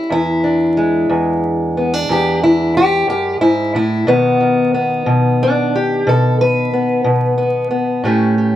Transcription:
Already playing: G3 E4
0.10 E2 E4
0.44 D4
0.77 G#3
1.09 E2
1.77 B3
1.94 D4
2.09 E2 G4
2.43 E4
2.77 G4
3.08 F#2 G4
3.41 G#2 E4
3.75 A2 E4
4.07 B2 D#3 B3
4.40 D#3
4.74 B3
5.06 B2
5.43 D4
5.75 G4
6.07 B2 A4
6.41 B4
6.73 B3
7.04 B2
7.38 B3
7.71 B3
8.04 A2 A3 C#4 G4
8.38 G4

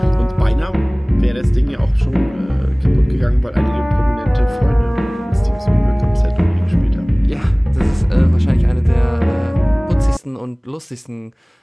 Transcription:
Already playing: F#3
0.03 F#1, kick, ride
0.38 F#1, kick, ride
0.60 ride
0.73 C#2, snare, hi-hat pedal, ride
1.07 F#3 G#3 A#3 C#4 F4, kick, ride
1.44 kick, ride
1.67 snare
1.79 kick, ride
2.01 A#1
2.13 F#3 G#3 A#3 C#4 D#4, snare, hi-hat pedal, ride
2.50 C2, ride
2.72 ride
2.83 B1 D3 G#3 B3 C#4, kick, ride
2.87 F#4
3.20 kick, ride
3.42 ride
3.56 C#2 D4, snare, hi-hat pedal, ride
3.91 kick, ride
4.26 B3, kick, ride
4.49 snare
4.62 B1 A#3, kick, ride
4.95 snare, hi-hat pedal, ride
5.32 G#3, kick, ride
5.55 ride
5.65 A#1 F3 G#3 A#3 C#4, kick, ride
5.69 F4
6.03 A#1, kick, ride
6.25 ride
6.38 F2, snare, hi-hat pedal, ride
6.62 snare
6.71 F3 G#3 A#3 C#4, kick, ride
6.75 D#4
6.95 ride
7.09 kick, ride
7.32 snare
7.44 kick, ride
7.66 C#2, ride
7.78 E1, snare, hi-hat pedal, ride
8.01 kick
8.13 E2 F#3 G#3 A#3 C#4 F4, snare, ride
8.37 ride
8.50 D#2, kick, ride
8.85 A#3, kick, ride
9.07 ride
9.21 F2 C#4, snare, hi-hat pedal, ride
9.54 F#3 G#3 A#3 C#4 D#4, kick, ride
9.58 F4
9.91 C#4, kick, ride

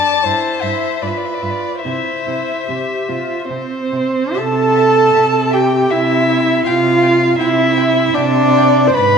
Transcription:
Already playing: D4 D5 A5
0.25 G2 E4 C5
0.62 G2 E4 E5
1.02 G2 F4 B4 D5
1.08 E5
1.17 D5
1.25 E5
1.34 D5
1.42 G2 F4 E5
1.50 D5
1.81 E4 C5 E5
1.85 C3
2.25 C3 E4
2.67 C3 G4
3.09 C3 F4
3.48 C3 C4 C5
3.93 C3
4.34 C3 A4 E5 A5
4.76 E5
5.14 C3 E5
5.51 G4 E5 G5
5.90 C3 E4 E5
6.29 E5
6.66 C3 F4 F5 G5
7.03 G5
7.39 C3 E4 E5 G5
7.77 G5
8.14 C3 D4 D5 G5
8.57 G5
8.87 C5
8.94 G#2 B4 D5 B5

